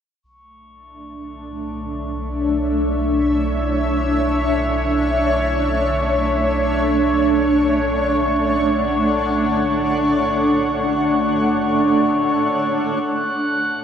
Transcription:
0.23 B1 A3 C#6
0.46 D4
1.37 C#5
1.66 E5
7.06 F#5
13.02 B1 F#6

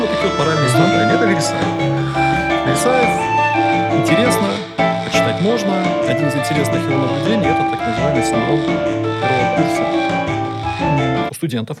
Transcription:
Already playing: D2 D3 F3 A3 D4 E4
0.03 D5, high conga
0.20 A4 E5, high conga, short guiro, claves
0.38 A1, high conga, short guiro
0.56 D4, muted steel-string acoustic guitar stroke, high conga, long guiro
0.73 F3 A3 D4 E4 F4 F5, high conga
0.91 A1 F3 A3 D4 E4 A4, high conga, short guiro, claves
1.09 F3 A3 D4 E4 C#5, high conga, short guiro
1.25 E3 G3 C#4 E4, high conga, long guiro, claves
1.45 E4, high conga
1.62 G4, high conga, short guiro
1.79 C#2 C#5, high conga, low conga, short guiro, claves
1.97 G4, muted steel-string acoustic guitar stroke, high conga, long guiro
2.14 C#2 G3 C#4 E4 G5, high conga
2.32 D2 E3 G3 C#4 E4, high conga, short guiro
2.49 G3 C#4 D4 E4 F5, short guiro, claves
2.66 D3 F3 A3 D4 E4 F5, high conga, long guiro
2.85 G5, high conga
3.02 A4, high conga, short guiro, claves
3.19 A1 A5, high conga, short guiro
3.37 D4, muted steel-string acoustic guitar stroke, high conga, long guiro
3.54 F3 A3 D4 E4 F4 G5, high conga
3.72 A1 F3 A3 D4 E4 A4, high conga, short guiro, claves
3.90 F3 A3 D4 E4 C#5 F5, high conga, short guiro
4.07 A1 A3 C#4 E4 G4 A4 E5, high conga, long guiro, claves
4.25 A1 A3 C#4 E4 G4 A4 E5, high conga, long guiro, claves
4.78 A1 A3 C#4 E4 G4 A4 E5, high conga, long guiro, claves
5.13 A1 A3 C#4 E4 G4 A4 E5, high conga, long guiro, claves
5.47 D3 F3 A3 D4 E4, high conga, long guiro
5.66 A3 D4 E4 F5, high conga
5.83 D3 F3 A3 D4 E4 F4, high conga, short guiro, claves
6.00 A1 A3 D4 E4 E5, high conga, short guiro
6.18 A4, muted steel-string acoustic guitar stroke, high conga, long guiro
6.23 D5
6.37 D4 F5, high conga
6.53 A1 D3 F3 A3 D4 E4, high conga, short guiro, claves
6.57 E5
6.71 A3 D4 E4, high conga, short guiro
6.89 E3 G3 C#4 E4 G4, high conga, long guiro, claves
7.07 G3 C#4 E4 C#5, high conga
7.24 E3 G3 C#4 E4, high conga, short guiro
7.42 E2 G3 C#4 E4 G4 G5, high conga, low conga, short guiro, claves
7.60 muted steel-string acoustic guitar stroke, high conga, low conga, long guiro
7.78 E2 E4 F5, high conga
7.95 D2 E3 G3 C#4 E4 E5, high conga, short guiro
8.13 G3 C#4 E4 A4 G5, short guiro, claves
8.32 D3 F3 A3 D4 E4 F5, high conga, long guiro
8.49 A3 D4 E4, high conga
8.67 D3 F3 A3 D4 E4 F4, high conga, short guiro, claves
8.84 A1 A3 D4 E4, high conga, short guiro
9.03 A4, muted steel-string acoustic guitar stroke, high conga, long guiro
9.21 D4 G5, high conga
9.38 A1 D3 F3 A3 D4 E4, high conga, short guiro, claves
9.56 A3 D4 E4 F5, high conga, short guiro
9.74 E3 G3 C#4 E4 G4 E5, high conga, long guiro, claves
9.91 G3 C#4 E4 C#5 G5, high conga
10.09 E3 G3 C#4 E4 G5, high conga, short guiro
10.27 A2 G3 C#4 E4 G4, high conga, low conga, short guiro, claves
10.44 muted steel-string acoustic guitar stroke, high conga, long guiro
10.62 E2 E4 G#5, high conga
10.79 D2 E3 G3 C#4 E4 A5, high conga, short guiro
10.97 G3 C#4 E4 A4 F5, short guiro, claves
11.14 D3 F3 A3 D4 E4, high conga, long guiro

